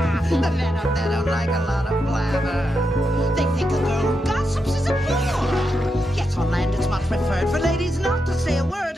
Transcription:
0.00 fingered electric bass E2, steel pan E4 G#4 B4
0.20 fingered electric bass E2
0.30 steel pan E4 G#4 B4
0.41 steel pan E4 G#4 B4
0.62 steel pan E4 G#4 B4
0.73 steel pan E4 G#4 B4
0.83 fingered electric bass C#2, steel pan E4 G#4 B4 C#5
0.95 fingered electric bass E2
1.05 steel pan G#4
1.25 fingered electric bass E2, steel pan E4 G#4 C#5
1.48 steel pan E4 G#4 B4
1.68 fingered electric bass B1, steel pan E4 G#4 B4
1.89 fingered electric bass A1, steel pan A4
2.01 steel pan C#4 E4 A4
2.10 steel pan C#4 E4 A4
2.31 steel pan C#4 E4 A4 C#5
2.43 steel pan C#4 E4 G#4
2.52 fingered electric bass F#1, steel pan C#4 E4 A4
2.64 fingered electric bass A1
2.76 steel pan B4
2.85 steel pan B4
2.91 fingered electric bass A1, steel pan B4
2.96 steel pan C#4 E4 A4 B4
3.06 steel pan B4
3.14 steel pan C#4 E4 A4 B4
3.21 steel pan B4
3.30 steel pan B4
3.37 fingered electric bass E2, steel pan C#4 E4 G#4 B4
3.45 steel pan B4
3.59 fingered electric bass F#1, steel pan F#4
3.71 steel pan C#4 F#4 A4
3.80 steel pan C#4 F#4 G#4 B4
4.02 steel pan C#4 F#4 A4
4.13 steel pan C#4 F#4 A4
4.23 fingered electric bass E1, steel pan C#4 F#4 A4
4.35 fingered electric bass F#1
4.66 fingered electric bass F#1, steel pan C#4 F#4 A4
4.88 steel pan C#4 F#4 A4 C#5
5.08 fingered electric bass C#2, steel pan C#4 F#4 B4
5.30 fingered electric bass F#1
5.41 steel pan B3 D#4 F#4
5.51 steel pan B3 D#4 F#4
5.73 steel pan B3 D#4 F#4
5.84 steel pan B3 D#4 F#4
5.94 fingered electric bass G#1, steel pan B3 D#4 F#4
6.06 fingered electric bass F#1
6.37 fingered electric bass A1, steel pan B3 D#4 F#4
6.58 fingered electric bass G#1, steel pan B3 D#4 F#4
6.78 fingered electric bass F#1, steel pan B3 D#4 F#4
7.01 fingered electric bass E1
7.10 steel pan B3 E4 G#4
7.20 steel pan B3 E4 G#4
7.42 steel pan B3 E4 G#4
7.54 steel pan B3 E4 G#4
7.64 fingered electric bass C#2, steel pan B3 E4 F#4
7.76 fingered electric bass E1
8.05 fingered electric bass E1, steel pan B3 E4 G#4 B4
8.27 steel pan B3 E4 F#4
8.48 fingered electric bass E2, steel pan B3 E4 F#4

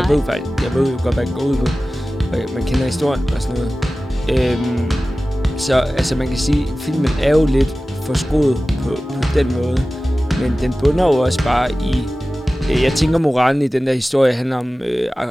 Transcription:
Already playing: analog polysynth A4
0.03 analog synth bass F1, analog polysynth C4 E4 G4 G#4, kick, closed hi-hat
0.12 analog polysynth A4
0.18 closed hi-hat
0.31 closed hi-hat
0.45 analog synth bass F1, closed hi-hat
0.58 analog synth bass F2, kick, snare, clap
0.72 analog synth bass F2, closed hi-hat
0.85 closed hi-hat
0.99 analog synth bass E2, closed hi-hat
1.12 analog synth bass F2, kick, closed hi-hat
1.26 closed hi-hat
1.39 closed hi-hat
1.53 analog synth bass F1, closed hi-hat
1.66 analog synth bass G1, kick, snare, clap
1.80 closed hi-hat
1.93 analog synth bass G1, closed hi-hat
2.07 closed hi-hat
2.20 analog synth bass F1, kick, closed hi-hat
2.34 closed hi-hat
2.48 closed hi-hat
2.61 analog synth bass F1, closed hi-hat
2.74 analog synth bass F2, kick, snare, clap
2.88 analog synth bass F2, closed hi-hat
3.02 closed hi-hat
3.15 analog synth bass F1, closed hi-hat
3.28 analog synth bass G1, kick, closed hi-hat
3.43 closed hi-hat
3.56 analog synth bass A1, closed hi-hat
3.70 closed hi-hat
3.83 kick, snare, clap
3.96 analog synth bass G1, closed hi-hat
4.10 analog synth bass F1, open hi-hat
4.23 analog synth bass G1, closed hi-hat
4.36 analog synth bass F1, analog polysynth C4 E4 G4 A4, kick, crash
4.50 closed hi-hat
4.64 closed hi-hat
4.77 analog synth bass F2, closed hi-hat
4.91 analog synth bass F1, kick, snare, clap
5.04 closed hi-hat
5.18 analog synth bass G1, closed hi-hat
5.31 closed hi-hat
5.45 kick, closed hi-hat
5.59 closed hi-hat
5.72 analog synth bass E1, closed hi-hat
5.86 closed hi-hat
5.99 kick, snare, clap
6.12 analog synth bass F1, closed hi-hat
6.26 analog synth bass F1, closed hi-hat
6.39 analog synth bass G1, closed hi-hat
6.53 analog synth bass F1, kick, closed hi-hat
6.66 closed hi-hat
6.80 closed hi-hat
6.93 analog synth bass F2, closed hi-hat
7.07 analog synth bass F1, kick, snare, clap
7.20 closed hi-hat
7.34 analog synth bass F1, closed hi-hat
7.47 closed hi-hat
7.61 kick, closed hi-hat
7.75 closed hi-hat
7.88 analog synth bass G1, closed hi-hat
8.02 closed hi-hat
8.15 kick, snare, clap
8.28 analog synth bass F1, closed hi-hat
8.42 analog synth bass A1, closed hi-hat
8.55 analog synth bass B1, closed hi-hat
8.68 analog synth bass C#2, analog polysynth C4 D#4 F4 G#4, kick, closed hi-hat
8.82 closed hi-hat
8.96 closed hi-hat
9.09 analog synth bass C#3, closed hi-hat
9.23 analog synth bass C#2, kick, snare, clap
9.36 closed hi-hat
9.50 analog synth bass F2, closed hi-hat
9.63 closed hi-hat
9.77 kick, closed hi-hat
9.91 closed hi-hat
10.04 analog synth bass C2, closed hi-hat
10.18 closed hi-hat
10.31 kick, snare, clap
10.44 analog synth bass C#2, closed hi-hat
10.58 analog synth bass F1, closed hi-hat
10.72 analog synth bass G1, closed hi-hat
10.85 analog synth bass F1, analog polysynth D4 D#4 G4 A4, kick, closed hi-hat
10.98 closed hi-hat
11.12 closed hi-hat
11.25 analog synth bass F2, closed hi-hat
11.39 analog synth bass F1, kick, snare, clap
11.53 closed hi-hat
11.66 analog synth bass F1, closed hi-hat
11.80 closed hi-hat
11.93 kick, closed hi-hat
12.07 closed hi-hat
12.20 analog synth bass G1, closed hi-hat
12.34 closed hi-hat
12.47 kick, snare
12.61 analog synth bass F1, snare
12.74 analog synth bass G1, snare
12.88 analog synth bass A1, snare
13.01 analog synth bass A#1, analog polysynth A#4, kick, closed hi-hat
13.15 closed hi-hat

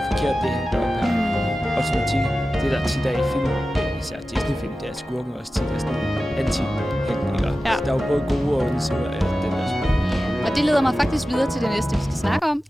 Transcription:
Already playing: analog synth pad A#3, grand piano C#4 F4 G#4 C5, violin G5
0.11 fretless electric bass A#1, analog synth pad G#3 D#4, grand piano D#4 G4 G#4 C5, violin G#5, kick, ride, muted conga, high conga
0.26 low conga
0.41 fretless electric bass F2, grand piano D#4 G4 G#4 D#5, violin A#5, ride
0.66 violin G#5
0.72 fretless electric bass A#2, grand piano D#4 G4 G#4 C5, violin G5, kick, ride, high conga, low conga
0.87 low conga
1.02 fretless electric bass F2, violin F5, snare, ride, muted conga
1.18 low conga
1.32 fretless electric bass G#1, grand piano D#4 G4 G#4 C5, ride, high conga
1.48 low conga
1.62 fretless electric bass D#2, grand piano D#4 G4 G#4 A#4, violin F5, ride
1.92 fretless electric bass G#1, analog synth pad F#3 C#4, grand piano C#4 F4 F#4 A#4, kick, ride, muted conga, high conga
2.09 low conga
2.23 fretless electric bass C#2, grand piano C#4 F4 F#4 C#5, ride
2.54 fretless electric bass D#2, grand piano C#4 F4 F#4 A#4, violin D#5, kick, ride, high conga, low conga
2.69 low conga
2.83 fretless electric bass C#2, snare, ride, muted conga
3.00 low conga
3.14 fretless electric bass C#2, grand piano C#4 F4 F#4 C5, violin C5, ride, high conga
3.29 muted fretless electric bass stroke, low conga
3.43 fretless electric bass C#2, grand piano C#4 F4 F#4 A#4, violin A#4, ride, low conga
3.74 fretless electric bass D#2, analog synth pad D#3 A#3 C4 F4 G#4, grand piano D#4 G#4 A#4, violin D#5, kick, snare, muted conga
4.35 fretless electric bass D#2, grand piano D#4 G#4 A#4, violin D#5, kick, snare, muted conga
5.56 fretless electric bass D#2, analog synth pad D#3 A#3 C#4 D#4 F4 G#4, grand piano C#4 F4 G#4 C5, violin A#4, kick, ride, muted conga, high conga, low conga
5.86 grand piano C#4 F4 G#4 C#5, violin D#5, ride
6.02 fretless electric bass G#2
6.15 grand piano C#4 F4 G#4 D#5, ride, high conga, low conga
6.20 violin C#5
6.31 fretless electric bass D#2
6.47 kick, snare, ride, muted conga, low conga
6.62 fretless electric bass G#2, low conga
6.77 grand piano C#4 F4 G#4 C5, violin C5, ride, high conga
6.92 fretless electric bass C#2
7.07 grand piano C#4 F4 G#4 C#5, muted fretless electric bass stroke, ride, low conga
7.22 fretless electric bass G2, low conga
7.38 fretless electric bass C#2, kick, ride, muted conga, high conga, low conga
7.68 grand piano C#4 F4 G#4 C5, muted fretless electric bass stroke, ride
7.84 fretless electric bass C#2
7.98 grand piano C#4 F4 G#4 D#5, ride, high conga, low conga
8.14 fretless electric bass A#1
8.29 kick, snare, ride, muted conga, low conga
8.45 fretless electric bass C#2, low conga
8.59 fretless electric bass D#2, grand piano C#4 F4 G#4 D#5, ride, high conga
8.90 fretless electric bass D#2, grand piano C#4 F4 G#4 C#5, ride, low conga
9.06 muted fretless electric bass stroke, low conga
9.20 fretless electric bass F#2, analog synth pad E3 F#3 B4 D#5, grand piano D#4 E4 G#4 B4, violin C#5, kick, ride, muted conga, high conga, low conga
9.51 grand piano D#4 E4 G#4 C#5, violin F#5, ride
9.66 fretless electric bass B2
9.81 grand piano D#4 E4 G#4 B4, violin D#5, ride, high conga, low conga
9.97 fretless electric bass F#2
10.12 kick, snare, ride, muted conga, low conga
10.27 fretless electric bass B2, low conga
10.42 grand piano D#4 E4 G#4 B4, violin C#5, ride, high conga
10.57 fretless electric bass E2
10.72 grand piano D#4 E4 G#4 C#5, ride, low conga
10.87 fretless electric bass A#2, low conga
11.03 fretless electric bass E2, kick, ride, muted conga, high conga, low conga
11.19 low conga
11.32 grand piano D#4 E4 G#4 B4, muted fretless electric bass stroke, ride
11.48 fretless electric bass E2, low conga
11.63 grand piano D#4 E4 G#4 B4, ride, high conga, low conga
11.78 fretless electric bass C#2
11.93 kick, snare, ride, muted conga, low conga
12.09 fretless electric bass E2
12.23 fretless electric bass F#2, grand piano D#4 E4 G#4 B4, ride, high conga

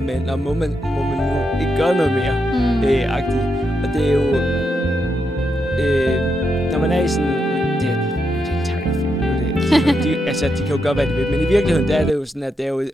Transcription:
Already playing: tine electric piano F3 D4 A4 E5, alto saxophone F4
0.14 fingered electric bass E2
0.49 fingered electric bass A1
0.83 fingered electric bass G1, alto saxophone F4, tine electric piano A5
1.01 tine electric piano F5 A5
1.18 fingered electric bass F1, alto saxophone G4, tine electric piano D5 E5 F5
1.36 tine electric piano B4 D5
1.52 fingered electric bass G1, tine electric piano B3 D4 G4
2.05 fingered electric bass G2
2.23 fingered electric bass A1
2.58 fingered electric bass B1, alto saxophone F4
2.93 fingered electric bass A1
3.27 fingered electric bass G1, tine electric piano B3 D4 G4
3.62 fingered electric bass A1, alto saxophone G4
3.97 fingered electric bass G1, alto saxophone B4
4.32 fingered electric bass F1, tine electric piano F3 A3 C4 E4 A4, alto saxophone C5
4.84 fingered electric bass F2
5.02 fingered electric bass B1
5.37 fingered electric bass C2, alto saxophone C5
5.72 fingered electric bass F1
6.06 fingered electric bass E1, tine electric piano F3 A3 C4 A4 E5
6.41 fingered electric bass F1, alto saxophone F4
6.76 fingered electric bass D2, tine electric piano F3 A3 C4 D4 A4, alto saxophone G4
7.63 fingered electric bass D3
7.81 fingered electric bass A2
8.16 fingered electric bass D2, alto saxophone F4
8.51 fingered electric bass E2
8.85 fingered electric bass D2, tine electric piano F3 A3 C4 D4 A4
9.20 fingered electric bass C2, alto saxophone G4
9.55 fingered electric bass E2, tine electric piano E3 G3 B3 D4 G4, alto saxophone A4
9.91 alto saxophone B4
10.42 fingered electric bass E2
10.60 fingered electric bass G2
10.95 fingered electric bass A1, alto saxophone B4
11.30 fingered electric bass B1
11.64 fingered electric bass G1, tine electric piano E3 G3 B3 D4 G4
11.99 fingered electric bass E1, alto saxophone E4

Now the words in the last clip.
med, når må man, må man nu ikke gøre noget mere, Mm. øh, agtigt. Og det er jo, øh, når man er i sådan, nu, det er, nu er det en tegnefilm, nu er det, de de, altså de kan jo gøre, hvad de vil, men i virkeligheden, der er det jo sådan, at det er jo